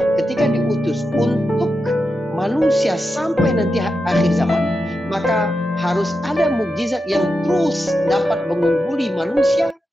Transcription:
upright piano
Already playing: F#2 E3 A3 A4 B4
0.00 C#5
0.37 A#2 D3 G#3 D5
1.12 A2 D3 G3 D5
1.49 A4
1.86 B4
2.62 C#5
3.37 F#2 F3 A#3 C5
4.11 F2 E3 A3 D5
4.49 E5
5.24 C5
6.36 D5
7.12 E3 G3 D4 D5
7.49 B4
7.87 C#5
8.07 B4
8.25 D5
8.62 B4
9.37 C#5

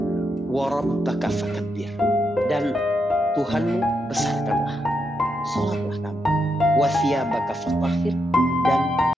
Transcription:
grand piano
Already playing: F2 F3 A3 D4 G4 F5
0.81 F3 A3 D4 G4
1.26 G#2
1.99 G#3 F5
2.37 C5
2.75 D#5
3.10 F5
3.48 A#2
3.82 G#5
4.17 D3 G5
4.51 G#5
4.85 A#5
5.20 C6
5.56 G#2
6.25 D#3 A#5
6.60 F5
6.94 G#5
7.31 A#5
7.66 F2
8.34 C3 C6
8.65 G5
8.99 A#5

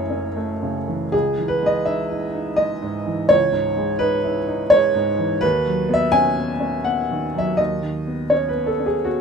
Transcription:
upright piano
Already playing: F#1 F#2 C#3 A3 C#4 E4 C#5 D#5
0.10 C#4
0.36 A3
0.63 C#3
0.88 E3
1.12 C#2 G#4
1.38 E3
1.48 B4
1.62 G#3 D#5
1.85 D#4 E5
2.11 E4
2.33 D#4
2.56 G#3 D#5
2.82 G#2
3.06 E3
3.29 C#2 C#5
3.52 G#2
3.77 G#3
3.99 D#4 B4
4.24 E4
4.48 D#4
4.70 G#3 C#5
4.95 G#2
5.19 E3
5.41 D#2 B4
5.66 F#3
5.89 B3
5.94 E5
6.12 C#4 G#5
6.36 B3
6.60 C#4
6.84 B3 F#5
7.11 D#3
7.34 F#3 E5
7.57 D#2 D#5
7.83 D#3
8.07 B3
8.30 C#4 C#5
8.49 B4
8.54 B3
8.66 A4
8.80 C#4
8.86 G#4
9.04 B3 F#4

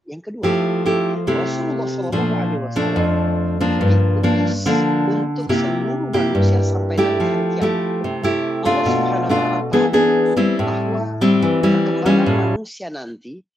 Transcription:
nylon-string guitar
0.43 F3 A3 E4 G4
0.86 A3 E4 G4
1.27 C3 A3 E4 G4
2.12 A#2 F3 A3 D4
2.76 F3 A3 D4
2.96 F2
3.61 F3 A#3 D4
3.81 G2
4.23 F3 A#3 D4
4.66 D3 F3 A#3 D4
5.49 C3 A#3 E4 G4
6.13 A#3 E4 G4
6.35 G2
6.97 A3 E4 G4
7.20 F3
7.62 A3 E4 G4
8.04 C3
8.23 A3 E4 G4
8.65 A3 D4 F4
8.86 B2
9.29 A3 D4 F4
9.73 E3 B3 D4 G#4
9.93 B3 D4 G#4
10.37 G3 C4 E4
10.59 A2
11.21 G3 C4 E4
11.42 E3
11.63 G3 C4 E4
12.06 G3 C#4 F4
12.26 A2

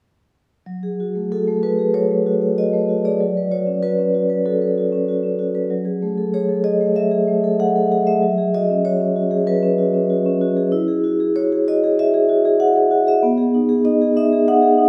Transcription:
vibraphone
0.66 F#3
0.83 G#4
1.00 F#4
1.15 A3
1.32 F#4 A4
1.47 A3
1.63 F#4 B4
1.79 G#4
1.94 F#3 C#5
2.11 A3
2.26 F#4
2.41 A3
2.58 F#4 D#5
2.73 A3
2.89 F#4
3.05 G#4 D5
3.20 F#3
3.37 B4
3.51 F#4 C#5
3.67 C#4
3.83 F#4 B4
3.99 C#4
4.15 F#4
4.30 B4
4.46 F#4 A4
4.62 B4
4.78 F#4
4.92 C#4
5.08 F#4
5.23 C#4
5.39 F#4
5.55 B4
5.70 F#3
5.85 G#4
6.02 A3
6.18 A4
6.34 G#4 C#5
6.49 A4
6.64 G#4 D#5
6.81 A3
6.96 F#3 E5
7.11 G#4
7.27 A3
7.44 A4
7.60 G#4 F#5
7.76 A4
7.92 G#4
8.07 A3 E5
8.22 F#3
8.38 G#4
8.54 F#4 D#5
8.70 C#4
8.85 F#4 C#5
9.00 C#4
9.16 F#4
9.31 G#4
9.47 F#3 B4
9.62 C#4
9.78 F#4
9.94 C#4
10.10 F#4
10.26 C#4
10.41 F#4
10.57 G#4
10.72 E4
10.88 G#4
11.04 F#4
11.20 G#4
11.36 F#4 C#5
11.52 G#4
11.68 F#4 D#5
11.84 G#4
11.99 F#4 E5
12.14 G#4
12.29 F#4
12.45 G#4
12.60 F#4 F#5
12.76 G#4
12.91 F#4
13.07 G#4 E5
13.23 B3
13.38 G#4
13.54 D#4
13.69 G#4
13.85 D#4 D#5
14.01 G#4
14.17 D#4 E5
14.33 G#4
14.48 D#4 F#5
14.62 G#4
14.78 D#4

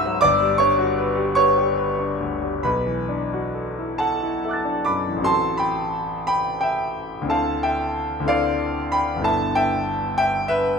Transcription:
grand piano
Already playing: C#2 G#2 F#3 D#4 F#4 B4 E5 F#5 B5 E6 F#6
0.06 F#3
0.21 G1 D5 D6
0.41 G3
0.58 D4 C#5 C#6
0.78 F#4
0.98 B4
1.17 G4
1.35 B4 C#5 C#6
1.57 G4
1.77 B4
1.98 D4
2.20 D2
2.42 G3
2.63 B1 B4 B5
2.86 E3
3.09 D4
3.33 F#4
3.54 A4
3.79 E4
3.98 A4 F#5 A5
4.23 E4
4.45 A4 E5 D6
4.51 F#6 A6
4.65 D4
4.85 F#2 B5 D6
5.08 E3
5.16 A1 E3
5.21 C4 F#4 A4 C6
5.26 A5
5.57 G5 B5
6.27 G5 B5
6.61 E5 G5
7.21 D2 D3
7.26 C4 E4 A4 A5
7.31 F5
7.63 E5 G5
8.20 D2 D3 C4
8.26 E4 A4 D5 F5
8.92 G5 B5
9.16 G1 D3
9.20 B3 E4 A4
9.24 E5 A5
9.55 E5 G5
10.18 E5 G5
10.48 B4 E5

